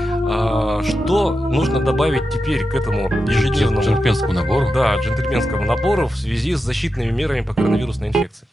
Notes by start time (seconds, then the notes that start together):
Already playing: G#1 F4
0.50 D#4
0.88 E3 A#3 C#4
1.04 C2 D#4 E4
1.62 E3 A#3 C#4 G4
2.16 G1 A#4
3.11 F3 G#3 D#4 G4 G#4
3.28 F1 G4
3.84 C2
4.23 A#4
4.39 C2 C5
5.34 E3 A#3 C#4
5.50 C2
6.62 G1
7.56 G1 F3 G#3 D#4 G4
7.74 C2
8.15 F3 G#4